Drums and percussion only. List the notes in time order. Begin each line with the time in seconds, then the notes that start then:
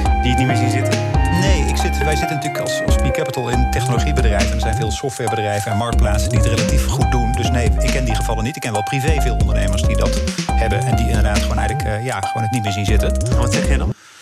0.06 kick, closed hi-hat
0.38 closed hi-hat
0.71 closed hi-hat
0.92 cross-stick, snare, clap, closed hi-hat
1.14 kick
1.25 closed hi-hat
1.47 kick
1.69 closed hi-hat
1.80 closed hi-hat
2.01 cross-stick
2.12 closed hi-hat
2.45 closed hi-hat
2.67 closed hi-hat
2.88 kick
2.99 closed hi-hat
3.53 kick, closed hi-hat
3.86 closed hi-hat
4.19 kick, closed hi-hat
4.40 snare, clap, closed hi-hat
4.73 closed hi-hat
5.17 closed hi-hat
5.27 closed hi-hat
5.60 closed hi-hat
5.93 kick, closed hi-hat
6.14 closed hi-hat
6.20 closed hi-hat
6.25 closed hi-hat
6.31 closed hi-hat
6.36 kick
6.47 closed hi-hat
6.58 snare, clap
6.69 kick, closed hi-hat
7.01 kick, closed hi-hat
7.34 closed hi-hat
7.67 kick, closed hi-hat
7.88 snare, clap, closed hi-hat
8.21 closed hi-hat
8.64 closed hi-hat
8.75 closed hi-hat
9.08 kick, closed hi-hat
9.40 kick, closed hi-hat
9.62 closed hi-hat
9.68 closed hi-hat
9.73 closed hi-hat
9.79 closed hi-hat
9.84 kick
9.95 closed hi-hat
10.06 snare
10.17 snare, closed hi-hat
10.27 snare, open hi-hat
10.38 snare
10.49 kick, closed hi-hat
10.82 closed hi-hat
11.14 kick, closed hi-hat
11.36 snare, clap, closed hi-hat
11.69 closed hi-hat
12.12 closed hi-hat
12.23 closed hi-hat
12.56 closed hi-hat
12.88 kick, closed hi-hat
13.10 closed hi-hat
13.15 closed hi-hat
13.21 closed hi-hat
13.26 closed hi-hat
13.32 kick
13.42 closed hi-hat
13.53 snare, clap
13.64 kick, closed hi-hat